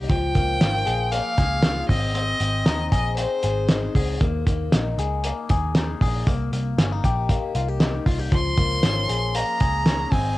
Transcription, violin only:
0, 0, Header, 1, 2, 480
1, 0, Start_track
1, 0, Tempo, 514139
1, 87, Time_signature, 4, 2, 24, 8
1, 9683, End_track
2, 0, Start_track
2, 0, Title_t, "Violin"
2, 0, Program_c, 0, 40
2, 89, Note_on_c, 0, 79, 110
2, 1041, Note_on_c, 0, 77, 103
2, 1055, Note_off_c, 0, 79, 0
2, 1758, Note_off_c, 0, 77, 0
2, 1763, Note_on_c, 0, 75, 105
2, 2688, Note_off_c, 0, 75, 0
2, 2725, Note_on_c, 0, 75, 84
2, 2949, Note_off_c, 0, 75, 0
2, 2964, Note_on_c, 0, 72, 73
2, 3649, Note_off_c, 0, 72, 0
2, 7777, Note_on_c, 0, 84, 112
2, 8737, Note_on_c, 0, 82, 106
2, 8751, Note_off_c, 0, 84, 0
2, 9451, Note_on_c, 0, 80, 98
2, 9465, Note_off_c, 0, 82, 0
2, 9683, Note_off_c, 0, 80, 0
2, 9683, End_track
0, 0, End_of_file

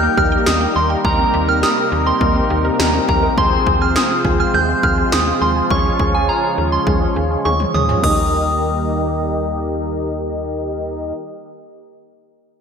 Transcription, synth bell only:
0, 0, Header, 1, 2, 480
1, 0, Start_track
1, 0, Key_signature, -3, "major"
1, 0, Tempo, 582524
1, 862, Time_signature, 4, 2, 24, 8
1, 10384, End_track
2, 0, Start_track
2, 0, Title_t, "Synth bell"
2, 0, Program_c, 0, 98
2, 145, Note_on_c, 0, 89, 75
2, 230, Note_off_c, 0, 89, 0
2, 385, Note_on_c, 0, 87, 81
2, 470, Note_off_c, 0, 87, 0
2, 625, Note_on_c, 0, 84, 75
2, 711, Note_off_c, 0, 84, 0
2, 866, Note_on_c, 0, 82, 101
2, 1038, Note_off_c, 0, 82, 0
2, 1225, Note_on_c, 0, 89, 73
2, 1311, Note_off_c, 0, 89, 0
2, 1344, Note_on_c, 0, 87, 78
2, 1430, Note_off_c, 0, 87, 0
2, 1703, Note_on_c, 0, 84, 74
2, 2041, Note_off_c, 0, 84, 0
2, 2303, Note_on_c, 0, 82, 76
2, 2390, Note_off_c, 0, 82, 0
2, 2544, Note_on_c, 0, 82, 72
2, 2630, Note_off_c, 0, 82, 0
2, 2785, Note_on_c, 0, 84, 101
2, 2957, Note_off_c, 0, 84, 0
2, 3145, Note_on_c, 0, 89, 65
2, 3231, Note_off_c, 0, 89, 0
2, 3264, Note_on_c, 0, 87, 74
2, 3350, Note_off_c, 0, 87, 0
2, 3625, Note_on_c, 0, 89, 71
2, 3711, Note_off_c, 0, 89, 0
2, 3744, Note_on_c, 0, 91, 80
2, 3917, Note_off_c, 0, 91, 0
2, 3982, Note_on_c, 0, 89, 75
2, 4069, Note_off_c, 0, 89, 0
2, 4224, Note_on_c, 0, 87, 81
2, 4310, Note_off_c, 0, 87, 0
2, 4462, Note_on_c, 0, 84, 76
2, 4548, Note_off_c, 0, 84, 0
2, 4705, Note_on_c, 0, 85, 98
2, 4877, Note_off_c, 0, 85, 0
2, 5064, Note_on_c, 0, 80, 71
2, 5150, Note_off_c, 0, 80, 0
2, 5182, Note_on_c, 0, 82, 76
2, 5269, Note_off_c, 0, 82, 0
2, 5540, Note_on_c, 0, 84, 68
2, 5879, Note_off_c, 0, 84, 0
2, 6140, Note_on_c, 0, 85, 71
2, 6227, Note_off_c, 0, 85, 0
2, 6381, Note_on_c, 0, 87, 71
2, 6468, Note_off_c, 0, 87, 0
2, 6621, Note_on_c, 0, 87, 79
2, 8029, Note_off_c, 0, 87, 0
2, 10384, End_track
0, 0, End_of_file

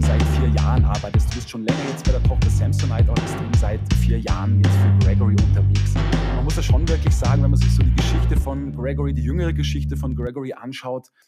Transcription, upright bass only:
0, 0, Header, 1, 2, 480
1, 0, Start_track
1, 0, Key_signature, -2, "minor"
1, 0, Tempo, 740741
1, 1573, Time_signature, 4, 2, 24, 8
1, 6654, End_track
2, 0, Start_track
2, 0, Title_t, "Upright bass"
2, 0, Program_c, 0, 32
2, 0, Note_on_c, 0, 38, 89
2, 592, Note_off_c, 0, 38, 0
2, 1337, Note_on_c, 0, 33, 78
2, 1548, Note_off_c, 0, 33, 0
2, 1573, Note_on_c, 0, 31, 92
2, 2512, Note_off_c, 0, 31, 0
2, 2535, Note_on_c, 0, 34, 92
2, 2647, Note_off_c, 0, 34, 0
2, 2778, Note_on_c, 0, 43, 86
2, 3474, Note_off_c, 0, 43, 0
2, 3491, Note_on_c, 0, 31, 95
2, 4431, Note_off_c, 0, 31, 0
2, 4454, Note_on_c, 0, 38, 79
2, 4567, Note_off_c, 0, 38, 0
2, 4697, Note_on_c, 0, 34, 81
2, 5394, Note_off_c, 0, 34, 0
2, 5417, Note_on_c, 0, 38, 73
2, 6654, Note_off_c, 0, 38, 0
2, 6654, End_track
0, 0, End_of_file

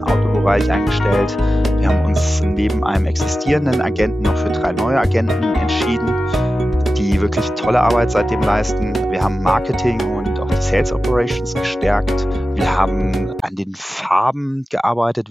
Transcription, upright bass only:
0, 0, Header, 1, 2, 480
1, 0, Start_track
1, 0, Key_signature, 6, "major"
1, 0, Tempo, 521739
1, 72, Time_signature, 4, 2, 24, 8
1, 12332, End_track
2, 0, Start_track
2, 0, Title_t, "Upright bass"
2, 0, Program_c, 0, 32
2, 77, Note_on_c, 0, 32, 113
2, 406, Note_off_c, 0, 32, 0
2, 441, Note_on_c, 0, 35, 86
2, 658, Note_off_c, 0, 35, 0
2, 799, Note_on_c, 0, 32, 90
2, 1127, Note_off_c, 0, 32, 0
2, 1276, Note_on_c, 0, 32, 93
2, 1758, Note_off_c, 0, 32, 0
2, 1758, Note_on_c, 0, 39, 101
2, 2319, Note_off_c, 0, 39, 0
2, 2359, Note_on_c, 0, 37, 84
2, 2577, Note_off_c, 0, 37, 0
2, 2717, Note_on_c, 0, 39, 81
2, 3046, Note_off_c, 0, 39, 0
2, 3199, Note_on_c, 0, 41, 86
2, 3639, Note_off_c, 0, 41, 0
2, 3680, Note_on_c, 0, 34, 95
2, 3898, Note_off_c, 0, 34, 0
2, 3917, Note_on_c, 0, 39, 105
2, 4246, Note_off_c, 0, 39, 0
2, 4272, Note_on_c, 0, 39, 87
2, 4494, Note_off_c, 0, 39, 0
2, 4635, Note_on_c, 0, 42, 92
2, 4965, Note_off_c, 0, 42, 0
2, 5113, Note_on_c, 0, 39, 89
2, 5556, Note_off_c, 0, 39, 0
2, 5590, Note_on_c, 0, 30, 100
2, 5812, Note_off_c, 0, 30, 0
2, 5831, Note_on_c, 0, 35, 126
2, 6163, Note_off_c, 0, 35, 0
2, 6188, Note_on_c, 0, 37, 87
2, 6411, Note_off_c, 0, 37, 0
2, 6552, Note_on_c, 0, 39, 83
2, 6884, Note_off_c, 0, 39, 0
2, 7030, Note_on_c, 0, 35, 88
2, 7475, Note_off_c, 0, 35, 0
2, 7508, Note_on_c, 0, 37, 87
2, 7732, Note_off_c, 0, 37, 0
2, 7756, Note_on_c, 0, 30, 93
2, 8086, Note_off_c, 0, 30, 0
2, 8116, Note_on_c, 0, 34, 84
2, 8336, Note_off_c, 0, 34, 0
2, 8474, Note_on_c, 0, 30, 84
2, 8805, Note_off_c, 0, 30, 0
2, 8957, Note_on_c, 0, 30, 89
2, 9399, Note_off_c, 0, 30, 0
2, 9436, Note_on_c, 0, 37, 91
2, 9656, Note_off_c, 0, 37, 0
2, 9678, Note_on_c, 0, 30, 106
2, 10008, Note_off_c, 0, 30, 0
2, 10034, Note_on_c, 0, 32, 71
2, 10255, Note_off_c, 0, 32, 0
2, 10402, Note_on_c, 0, 34, 76
2, 10730, Note_off_c, 0, 34, 0
2, 10880, Note_on_c, 0, 30, 83
2, 11321, Note_off_c, 0, 30, 0
2, 11365, Note_on_c, 0, 37, 85
2, 11581, Note_off_c, 0, 37, 0
2, 11601, Note_on_c, 0, 30, 99
2, 11930, Note_off_c, 0, 30, 0
2, 11963, Note_on_c, 0, 34, 80
2, 12180, Note_off_c, 0, 34, 0
2, 12332, End_track
0, 0, End_of_file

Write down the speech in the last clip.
Autobereich eingestellt. Wir haben uns neben einem existierenden Agenten noch für drei neue Agenten entschieden die wirklich tolle Arbeit seitdem leisten. Wir haben Marketing und auch die Sales Operations gestärkt. Wir haben an den Farben gearbeitet.